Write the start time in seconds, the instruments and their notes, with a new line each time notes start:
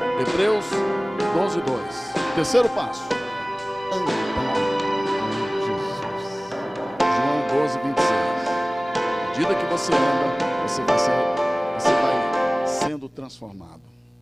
Already playing: sub bass G#1, grand piano F3 G#3 B3 C4, string section F4 F5
0.00 grand piano B3 B4
0.25 snare, closed hi-hat
0.71 sub bass G#1, grand piano F3 G3 G#3 C4 G4, kick, closed hi-hat
1.18 grand piano G#3 G#4, string section G5, kick, closed hi-hat
1.67 sub bass C2, kick, closed hi-hat
2.15 sub bass D2, grand piano C4 C5, snare, closed hi-hat
2.63 sub bass D1, closed hi-hat
3.10 sub bass G1, grand piano B3 B4, string section G4 B4 D5 B5, kick, closed hi-hat
3.59 closed hi-hat
4.06 grand piano A3 A4, snare, closed hi-hat
4.55 grand piano D3 G3 B3 B4, closed hi-hat
4.80 kick
5.05 snare
5.30 snare
5.53 sub bass B1
5.78 high tom
6.02 mid tom
6.52 floor tom
6.76 floor tom
7.00 sub bass F1, string section C3 F3 A3 F4, grand piano C4 F4 A4 C5, kick, crash
7.49 grand piano C4 F4 A4 C5, ride
7.97 grand piano C4 F4 A4 C5, snare, ride
8.46 sub bass F1, grand piano C4 F4 A4 C5, ride
8.95 grand piano C4 F4 A4 B4, kick, ride
9.43 sub bass C2, grand piano C4 F4 A4 D5, kick, ride
9.69 snare
9.92 sub bass A1, grand piano C4 F4 A4 C5, snare, ride
10.40 sub bass C2, grand piano C4 F4 A4 B4, kick, ride
10.88 sub bass F1, grand piano C4 F4 A4 D5, string section C4, kick, ride
11.37 grand piano C4 F4 A4 D5, ride
11.84 grand piano C4 F4 A4 D5, snare, ride
12.32 grand piano C4 F4 A4 C5, ride
12.80 grand piano C4 F4 A4 C5, kick, ride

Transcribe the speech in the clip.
Hebreus 12:2. Terceiro passo, andar com Jesus. João 12:26. À medida que você anda, você vai ser, você vai sendo transformado.